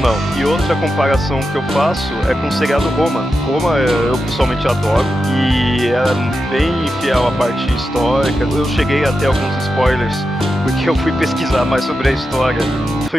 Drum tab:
CC |x---------------|----------------|----------------|----------------|
HH |--xxx-x-x-x-x-x-|x-xxx-x-x-x-x-xx|x-xxx-x-x-x-x-x-|x-xxx-x-x-x-x-xx|
SD |----o-------o---|----o-------o---|----o-------o---|----o-------o---|
BD |o---o---o-------|o---o---o-------|o---o---o-------|o---o---o----o--|

CC |----------------|----------------|
HH |x-xxx-x-x-x-x-x-|x-xxx-x-x-x-x-xx|
SD |----o-------o---|----o-------o---|
BD |o---o---o-------|o---o---o-------|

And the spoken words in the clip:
não. E outra comparação que eu faço é com o seriado Roma. Roma eu pessoalmente adoro e ela é bem fiel à parte histórica. Eu cheguei a ter alguns spoilers porque eu fui pesquisar mais sobre a história. Então